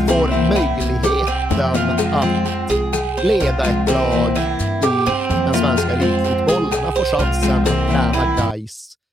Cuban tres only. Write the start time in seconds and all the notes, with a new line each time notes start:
0.09 C4
0.56 E4
1.04 G4
1.28 C4
1.75 F4
2.22 C4
2.70 G#4
3.17 C5
3.41 F4
3.88 C4
4.36 E4
4.83 G4
5.06 C4
5.54 F4
6.02 C4
6.48 G#4
6.96 C5
7.19 F4
7.66 C4
8.13 E4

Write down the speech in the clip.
får möjligheten att leda ett lag i den svenska elitfotbollen. Han får chansen att träna guys